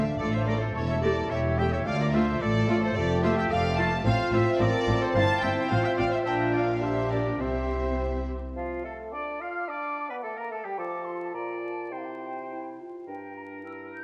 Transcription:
Already playing: A3 D4 E5
0.17 A1 A2 A3 F4 A4 D5
0.33 C5 E5
0.46 A3 A4 A#4 D5
0.59 A4 C5
0.74 E1 E2 E4 A4 C#5
0.88 C#5 E5
1.02 A3 G4 A#4 D5
1.29 E1 E2 G3 G4 C#5 E5
1.58 A3 G4 E5 G5
1.72 C#5 E5
1.85 D2 A3 F4 D5 F5
1.99 A#4 D5
2.13 A3 F4 C5 E5
2.41 A1 A2 A3 A4 D5
2.68 A3 F4
2.81 A4 C5
2.94 F1 F2 A3 F4 G4 A4 D5
3.22 A3 F4 C5 E5
3.36 E5 G5
3.50 F1 F2 A3 A4 D5 F5
3.77 A3 F4 F5 A5
4.04 A1 A2 C4 F4 C5 F5
4.32 A1 A2 C4 F4 C5 E5
4.59 A1 A2 C4 F4 A4 A#4 D5
4.87 A1 A2 C4 F4
5.01 A4 C5
5.13 G1 G2 C4 E4 C5 F5 A5
5.40 G1 G2 C4 E4 E5 G5
5.70 A1 A2 C4 F4 C5 F5
5.84 E5 G5
5.97 A1 A2 C4 F4 D5 F5
6.11 C5 E5
6.24 A#1 A#2 D4 F4 A#4 E5 G5
6.53 D5 F5
6.81 D4 G4 C5 E5
7.10 A#4 D5
7.39 C2 C3 C4 E4 G4 C5 E5
8.56 F3 F4 F5
8.84 A3 A4 A5
9.12 D4 D5 D6
9.41 F4 F5 F6
9.68 D4 D5 D6
10.10 B3 B4 B5
10.23 A3 A4 A5
10.37 A#3 A#4 A#5
10.51 A3 A4 A5
10.64 G3 G4 G5
10.78 F3 F4 A4 D6
11.06 C6
11.20 A5
11.34 A#2 F4 D5 A#5
11.61 A5
11.91 C3 E4 C5 G5
11.98 F5
12.05 G5
12.50 E4
12.80 F4
13.07 G2 D4 A#4 G5
13.36 A#5
13.64 E4 E6
13.93 G6

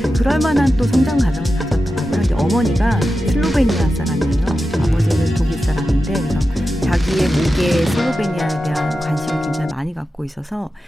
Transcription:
Already playing: D#3 C#4 F#4 F5
0.04 C#2, cross-stick, high conga, shaker
0.15 kick, shaker
0.30 D#2, cross-stick, high conga, shaker
0.41 open hi-hat, shaker
0.56 D#2, cross-stick, shaker
0.67 kick, low conga, shaker
0.82 mid tom, shaker
0.93 D#2, open hi-hat, high conga, shaker
1.08 high conga, shaker
1.19 kick, low conga, shaker
1.34 shaker
1.45 F#3 F4 G#4 A#4, kick, open hi-hat, shaker
1.60 cross-stick, shaker
1.71 F#2, kick, low conga, shaker
1.86 shaker
1.97 cross-stick, open hi-hat, high conga, shaker
2.13 F2, high conga, shaker
2.24 kick, shaker
2.39 F2, high conga, shaker
2.50 open hi-hat, shaker
2.65 C#2, shaker
2.76 kick, low conga, shaker
2.91 mid tom, shaker
3.02 A#1, cross-stick, snare, open hi-hat, high conga, shaker
3.17 high conga, shaker
3.28 A#1, kick, low conga, shaker
3.43 snare, shaker
3.54 C#2, kick, cross-stick, open hi-hat, shaker
3.69 F2, snare, shaker
3.80 D#2 D#3 C#4 F#4 F5, kick, low conga, shaker
3.95 shaker
4.06 open hi-hat, high conga, shaker
4.21 C#2, cross-stick, high conga, shaker
4.32 kick, shaker
4.47 D#2, cross-stick, high conga, shaker
4.58 open hi-hat, shaker
4.74 D#2, cross-stick, shaker
4.84 kick, low conga, shaker
5.00 mid tom, shaker
5.10 D#2, open hi-hat, high conga, shaker
5.25 high conga, shaker
5.37 kick, low conga, shaker
5.52 shaker
5.63 kick, open hi-hat, shaker
5.78 cross-stick, shaker
5.89 G#1 A#4, kick, low conga, shaker
6.04 shaker
6.15 cross-stick, open hi-hat, high conga, shaker
6.30 F#1, high conga, shaker
6.41 kick, shaker
6.56 F#1, high conga, shaker
6.67 open hi-hat, shaker
6.82 B1, shaker
6.93 kick, snare, low conga, shaker
7.01 snare
7.08 snare, shaker
7.14 snare
7.19 C#2, snare, open hi-hat, high conga, shaker
7.27 snare
7.34 snare, high conga, shaker
7.40 snare
7.45 C#2, kick, snare, low conga, shaker
7.53 snare
7.60 snare, shaker
7.66 snare
7.71 D#2, snare, open hi-hat, shaker
7.79 snare
7.86 F2, snare, shaker
7.92 snare
7.96 D#3 D#4 F#4 C#5 F5, shaker
8.13 shaker
8.24 shaker
8.37 D#3 D#4 F#4 C#5 F#5, shaker
8.50 shaker
8.65 shaker
8.74 D#3 D#4 F#4 C#5 F5, shaker
8.91 shaker
9.01 shaker
9.17 shaker
9.26 D#3 D#4 F#4 C#5 F5, shaker
9.43 shaker
9.54 shaker

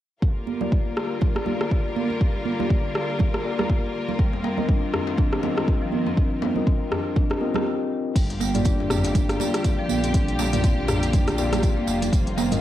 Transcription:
0.22 D3 G3 A#3 F4 A#4, kick
0.47 muted conga, high conga
0.61 A#3 F4 G4 D5, high conga, low conga
0.72 kick
0.96 cross-stick, muted conga
1.21 kick, low conga
1.35 cross-stick, muted conga
1.46 A#3 F4 G4 D5, high conga, low conga
1.61 cross-stick
1.71 kick, muted conga
1.96 high conga
2.10 muted conga, high conga
2.21 kick
2.46 muted conga, high conga
2.60 A#3 F4 G4 D5, high conga, low conga
2.70 kick
2.95 cross-stick, muted conga
3.19 kick, low conga
3.34 cross-stick, muted conga
3.45 A#3 F4 G4 D5
3.59 cross-stick, high conga, low conga
3.70 kick, muted conga
4.09 muted conga, low conga
4.19 D#3 G3 C4, kick
4.33 djembe tone
4.44 G3, muted conga, djembe slap, high conga
4.58 C4 F4 A#4 D#5, high conga, low conga
4.69 D4, kick, djembe tone
4.93 C4, cross-stick, muted conga, djembe bass
5.07 djembe slap
5.18 D4, kick, djembe tone, low conga
5.32 G4, cross-stick, muted conga
5.43 C4 F4 A#4 D#5, djembe slap, high conga, low conga
5.57 G3, cross-stick, djembe tone
5.67 kick, muted conga
5.82 F3
5.92 high conga
6.06 C4, muted conga, djembe tone, high conga
6.17 D4, kick
6.42 G3, djembe slap, muted conga, high conga, djembe tone
6.56 C4 F4 A#4 D#5, high conga, low conga
6.67 C4, kick
6.91 D4, cross-stick, muted conga, djembe tone, djembe bass
7.16 D4, kick, low conga
7.30 G4, cross-stick, muted conga, djembe tone
7.41 C4 F4 A#4 D#5, high conga
7.54 G4, cross-stick, high conga, low conga
8.16 G1 D3 G3 A#3 F4 G4, kick, closed hi-hat, crash, tambourine
8.30 closed hi-hat, djembe tone
8.40 G3, tambourine, muted conga, djembe slap, high conga
8.54 A#3 F4 G4 D5, closed hi-hat, mid tom, tambourine, high conga, low conga
8.65 D4, kick, closed hi-hat, tambourine
8.80 djembe tone
8.90 C4, cross-stick, mid tom, tambourine, muted conga, djembe bass
9.04 closed hi-hat, tambourine, djembe slap
9.15 D4, kick, closed hi-hat, tambourine, low conga
9.29 G4, cross-stick, closed hi-hat, tambourine, muted conga
9.40 A#3 F4 G4 D5, tambourine, djembe slap, high conga, low conga
9.54 G3, cross-stick, closed hi-hat, tambourine
9.64 kick, closed hi-hat, tambourine, muted conga, djembe tone
9.79 F3
9.89 A#1, tambourine, high conga
10.04 C4, closed hi-hat, tambourine, muted conga, djembe tone, high conga
10.14 D4, kick, closed hi-hat, tambourine
10.28 closed hi-hat
10.39 G3, tambourine, djembe slap, muted conga, high conga
10.53 A#3 F4 G4 D5, closed hi-hat, mid tom, tambourine, djembe tone, high conga, low conga
10.64 C4, kick, closed hi-hat, tambourine
10.88 D4, cross-stick, mid tom, tambourine, muted conga, djembe tone, djembe bass
11.03 closed hi-hat, tambourine
11.13 D4, kick, closed hi-hat, mid tom, tambourine, low conga
11.27 G4, cross-stick, closed hi-hat, tambourine, muted conga
11.38 A#3 F4 G4 D5, tambourine, djembe tone
11.52 G4, cross-stick, closed hi-hat, tambourine, high conga, low conga
11.63 kick, closed hi-hat, tambourine, muted conga
11.77 A#3, djembe tone
11.87 F1, tambourine, djembe slap
12.02 G4, closed hi-hat, tambourine, muted conga, low conga
12.12 F1 D#3 F3 G3 C4, kick, closed hi-hat, tambourine
12.26 closed hi-hat, djembe tone
12.37 G3, tambourine, djembe slap, muted conga, high conga
12.51 C4 F4 A#4 D#5, closed hi-hat, mid tom, tambourine, high conga, low conga

